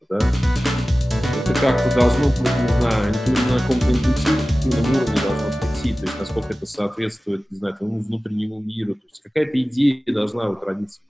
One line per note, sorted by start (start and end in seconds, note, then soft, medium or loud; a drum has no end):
0.20 0.49 B1 loud
0.20 0.29 B2 loud
0.20 3.78 A3 medium
0.20 3.78 F#4 medium
0.20 3.78 B4 medium
0.20 3.78 D5 medium
0.20 kick loud
0.20 closed hi-hat medium
0.20 ride medium
0.33 snare soft
0.33 closed hi-hat soft
0.43 0.55 B3 medium
0.43 kick loud
0.43 ride medium
0.56 0.83 B1 medium
0.56 snare soft
0.56 closed hi-hat medium
0.66 0.74 A3 medium
0.66 snare loud
0.66 clap loud
0.66 closed hi-hat medium
0.66 ride medium
0.78 snare soft
0.78 closed hi-hat soft
0.88 1.23 B1 medium
0.88 kick loud
0.88 ride medium
1.01 closed hi-hat medium
1.11 1.19 A2 medium
1.11 closed hi-hat medium
1.11 ride medium
1.23 1.30 F#1 loud
1.23 1.33 B2 loud
1.23 snare medium
1.23 closed hi-hat soft
1.33 1.41 D3 loud
1.33 ride medium
1.46 1.60 B1 medium
1.46 1.52 F#3 medium
1.46 closed hi-hat medium
1.46 ride soft
1.56 snare loud
1.56 clap loud
1.56 closed hi-hat medium
1.56 ride medium
1.68 1.96 B1 loud
1.68 2.12 B3 medium
1.68 1.78 F#4 medium
1.68 1.78 A4 medium
1.68 1.78 B4 medium
1.68 1.78 D5 medium
1.68 closed hi-hat soft
1.78 1.86 D5 medium
1.78 ride medium
1.91 1.97 D5 medium
1.91 closed hi-hat medium
1.91 ride soft
2.01 2.29 B1 loud
2.01 2.13 F#4 medium
2.01 2.13 A4 medium
2.01 2.13 B4 medium
2.01 2.13 D5 loud
2.01 kick loud
2.01 closed hi-hat medium
2.01 open hi-hat medium
2.13 2.23 B2 loud
2.13 snare soft
2.13 closed hi-hat soft
2.23 kick medium
2.23 ride medium
2.36 2.63 B1 medium
2.36 closed hi-hat medium
2.46 2.80 B2 medium
2.46 2.54 E5 medium
2.46 snare loud
2.46 clap loud
2.46 closed hi-hat medium
2.46 ride medium
2.59 2.65 E5 medium
2.59 closed hi-hat soft
2.68 3.04 B1 medium
2.68 2.81 F#4 medium
2.68 2.81 A4 medium
2.68 2.81 B4 medium
2.68 2.81 D5 medium
2.68 kick loud
2.68 ride medium
2.81 2.91 E3 medium
2.81 closed hi-hat medium
2.91 closed hi-hat medium
2.91 ride medium
3.04 3.10 F#1 loud
3.04 closed hi-hat soft
3.13 3.58 A2 medium
3.13 ride medium
3.26 3.40 B1 medium
3.26 closed hi-hat medium
3.36 snare loud
3.36 clap loud
3.36 closed hi-hat medium
3.36 ride medium
3.49 3.76 B1 loud
3.49 snare soft
3.49 closed hi-hat soft
3.58 3.67 F#3 medium
3.58 ride medium
3.71 snare soft
3.71 closed hi-hat medium
3.81 4.10 D2 loud
3.81 3.90 D3 loud
3.81 7.39 A3 medium
3.81 7.39 F#4 medium
3.81 7.39 C#5 medium
3.81 7.39 D5 medium
3.81 kick loud
3.81 closed hi-hat medium
3.81 ride medium
3.94 snare soft
3.94 closed hi-hat soft
4.04 4.16 D4 medium
4.04 kick loud
4.04 ride medium
4.16 4.44 D2 medium
4.16 snare soft
4.16 closed hi-hat medium
4.26 4.35 C#4 medium
4.26 snare loud
4.26 clap loud
4.26 closed hi-hat medium
4.26 ride medium
4.39 snare medium
4.39 closed hi-hat soft
4.49 4.84 D2 medium
4.49 kick loud
4.49 ride medium
4.62 closed hi-hat medium
4.71 4.80 C#3 medium
4.71 closed hi-hat medium
4.71 ride medium
4.84 4.91 A1 loud
4.84 4.94 D3 loud
4.84 snare medium
4.84 closed hi-hat soft
4.94 5.03 F#3 loud
4.94 ride medium
5.07 5.21 D2 medium
5.07 5.13 A3 medium
5.07 closed hi-hat medium
5.07 ride soft
5.16 snare loud
5.16 clap loud
5.16 closed hi-hat medium
5.16 ride medium
5.29 5.57 D2 loud
5.29 5.73 D4 medium
5.29 5.39 F#4 medium
5.29 5.39 A4 medium
5.29 5.39 C#5 medium
5.29 5.39 D5 medium
5.29 closed hi-hat soft
5.39 ride medium
5.52 closed hi-hat medium
5.52 ride soft
5.62 5.90 D2 loud
5.62 5.74 F#4 medium
5.62 5.74 A4 medium
5.62 5.74 C#5 medium
5.62 5.74 D5 loud
5.62 kick loud
5.62 closed hi-hat medium
5.62 open hi-hat medium
5.74 5.84 D3 loud
5.74 snare soft
5.74 closed hi-hat soft
5.84 kick loud
5.84 ride medium
5.97 6.24 D2 medium
5.97 closed hi-hat medium
6.07 6.41 D3 medium
6.07 snare loud
6.07 clap loud
6.07 closed hi-hat medium
6.07 ride medium
6.20 closed hi-hat soft
6.29 6.65 D2 medium
6.29 6.42 F#4 medium
6.29 6.42 A4 medium
6.29 6.42 C#5 medium
6.29 6.42 D5 medium
6.29 kick loud
6.29 ride medium
6.42 6.52 F#3 medium
6.42 closed hi-hat medium
6.52 closed hi-hat medium
6.52 ride medium
6.65 6.71 A1 loud
6.65 closed hi-hat soft
6.74 7.19 C#3 medium
6.74 snare loud
6.74 ride medium
6.87 7.01 D2 medium
6.87 closed hi-hat medium
6.97 snare loud
6.97 clap loud
6.97 closed hi-hat medium
6.97 ride medium
7.10 7.37 D2 loud
7.10 snare loud
7.10 closed hi-hat soft
7.10 ride medium
7.20 7.28 A3 medium
7.20 snare loud
7.20 ride medium
7.32 closed hi-hat medium
7.32 ride medium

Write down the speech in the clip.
да, это как-то должно быть, не знаю, на каком-то интуитивном уровне должно прийти, то есть насколько это соответствует, не знаю, твоему внутреннему миру, то есть какая-то идея должна вот родиться в